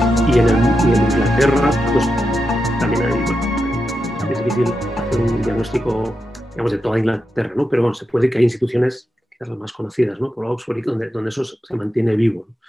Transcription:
0.00 4.16 A#1 medium
0.00 9.15 G#3 medium
0.00 4.15 A#3 medium
0.00 0.14 A#3 loud
0.00 4.15 C#4 medium
0.00 4.15 F4 medium
0.00 4.15 C#5 medium
0.00 0.44 F5 loud
0.00 9.15 A#5 medium
0.00 low woodblock medium
0.00 shaker soft
0.17 0.29 A#2 loud
0.17 shaker medium
0.32 0.45 F3 medium
0.32 shaker medium
0.48 0.56 C#4 medium
0.48 1.74 G#5 loud
0.48 shaker medium
0.63 0.68 F4 medium
0.63 shaker soft
0.79 0.87 F3 medium
0.79 low woodblock medium
0.79 shaker medium
0.94 1.07 G#3 medium
0.94 shaker medium
1.10 1.18 C#4 loud
1.10 shaker medium
1.25 1.38 A#2 medium
1.25 shaker soft
1.41 1.49 C#4 medium
1.41 shaker medium
1.56 1.69 F3 medium
1.56 shaker medium
1.72 1.80 A#2 medium
1.72 2.98 A#5 loud
1.72 shaker soft
1.87 1.92 F4 medium
1.87 shaker soft
2.02 2.11 A#3 loud
2.02 low woodblock medium
2.02 shaker medium
2.18 2.30 G#3 medium
2.18 low woodblock medium
2.18 shaker medium
2.33 2.38 A#2 medium
2.33 shaker medium
2.49 2.61 A#3 loud
2.49 low woodblock medium
2.49 shaker soft
2.64 2.77 A#2 loud
2.64 shaker medium
2.80 2.92 F3 medium
2.80 shaker medium
2.95 3.04 C#4 medium
2.95 4.19 C#6 loud
2.95 shaker soft
3.11 3.16 F4 medium
3.11 shaker soft
3.26 3.35 F3 medium
3.26 shaker medium
3.42 3.54 G#3 medium
3.42 shaker soft
3.57 3.66 C#4 loud
3.57 shaker medium
3.73 3.85 A#2 medium
3.73 shaker soft
3.88 3.97 C#4 medium
3.88 shaker medium
4.04 4.16 F3 medium
4.04 shaker medium
4.19 4.28 G#2 medium
4.19 9.10 G#3 medium
4.19 9.10 D#4 medium
4.19 9.10 F#4 medium
4.19 9.10 B4 medium
4.19 5.44 C#5 loud
4.19 shaker medium
4.35 4.40 D#4 medium
4.35 shaker soft
4.50 4.58 G#3 loud
4.50 low woodblock medium
4.50 shaker medium
4.66 4.78 F#3 medium
4.66 low woodblock medium
4.66 shaker medium
4.81 4.86 G#2 medium
4.81 shaker soft
4.97 5.09 G#3 loud
4.97 low woodblock medium
4.97 shaker soft
5.12 5.24 G#2 loud
5.12 shaker medium
5.28 5.40 D#3 medium
5.28 shaker medium
5.43 5.51 B3 medium
5.43 5.75 F5 loud
5.43 shaker soft
5.59 5.63 D#4 medium
5.59 shaker soft
5.74 5.82 D#3 medium
5.74 6.38 D#5 loud
5.74 low woodblock medium
5.74 shaker medium
5.89 6.02 F#3 medium
5.89 shaker medium
6.05 6.13 B3 loud
6.05 shaker medium
6.20 6.33 G#2 medium
6.20 shaker soft
6.36 6.44 B3 medium
6.36 6.66 C#5 medium
6.36 shaker medium
6.51 6.64 D#3 medium
6.51 shaker medium
6.67 6.75 G#2 medium
6.67 8.79 B4 loud
6.67 shaker medium
6.82 6.87 D#4 medium
6.82 shaker soft
6.98 7.06 G#3 loud
6.98 low woodblock medium
6.98 shaker medium
7.13 7.25 F#3 medium
7.13 low woodblock medium
7.13 shaker medium
7.29 7.34 G#2 medium
7.29 shaker medium
7.44 7.56 G#3 loud
7.44 low woodblock medium
7.44 shaker soft
7.59 7.72 G#2 loud
7.59 shaker medium
7.75 7.87 D#3 medium
7.75 shaker medium
7.90 7.99 B3 medium
7.90 shaker medium
8.06 8.11 D#4 medium
8.06 shaker soft
8.21 8.34 F#3 medium
8.21 shaker medium
8.37 8.49 G#2 loud
8.37 shaker soft
8.52 8.60 G#2 medium
8.52 shaker medium
8.68 8.73 G#2 loud
8.68 shaker soft
8.83 8.91 D#3 medium
8.83 shaker medium
8.99 9.07 D#4 medium
8.99 shaker medium

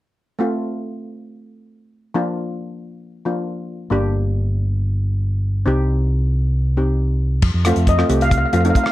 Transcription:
0.39 2.11 A3 medium
0.39 2.12 C4 soft
0.39 2.12 F4 medium
2.14 3.23 F3 medium
2.14 3.23 A#3 medium
2.14 3.23 D4 medium
2.14 3.23 F4 medium
3.25 3.91 F3 soft
3.25 3.89 A#3 soft
3.25 3.90 D4 soft
3.25 3.92 F4 soft
3.90 5.64 G1 medium
3.90 5.64 A#3 medium
3.90 5.64 D4 medium
3.90 5.64 G4 medium
5.66 7.40 C2 medium
5.66 6.75 C4 medium
5.66 6.75 D#4 medium
5.66 6.76 G4 medium
6.77 7.43 C4 soft
6.77 7.44 D#4 soft
6.77 7.44 G4 soft
7.42 7.52 F2 medium
7.42 kick medium
7.42 crash medium
7.54 7.72 F2 medium
7.65 7.86 A3 medium
7.65 7.86 C4 medium
7.65 7.86 F4 medium
7.65 cross-stick medium
7.65 closed hi-hat medium
7.76 8.02 F2 medium
7.76 closed hi-hat medium
7.87 8.23 D#5 medium
7.87 kick medium
7.87 closed hi-hat medium
7.98 8.05 A3 medium
7.98 8.05 C4 medium
7.98 8.05 F4 medium
7.98 cross-stick medium
8.09 8.44 C2 medium
8.09 8.36 A3 medium
8.09 8.36 C4 medium
8.09 8.36 G4 medium
8.09 closed hi-hat medium
8.21 8.28 F5 medium
8.21 closed hi-hat medium
8.30 8.37 F5 medium
8.30 kick medium
8.30 closed hi-hat medium
8.38 8.44 F5 medium
8.46 8.52 F5 soft
8.53 8.71 F2 medium
8.53 8.60 A3 medium
8.53 8.60 C4 medium
8.53 8.60 F4 medium
8.53 8.59 F5 medium
8.53 closed hi-hat medium
8.61 8.85 A3 medium
8.61 8.68 F5 soft
8.65 8.85 C4 medium
8.65 8.85 D#4 medium
8.65 closed hi-hat medium
8.70 8.76 F5 soft
8.75 8.83 F5 soft
8.75 kick medium
8.75 closed hi-hat medium
8.84 8.90 F5 medium
8.84 cross-stick medium

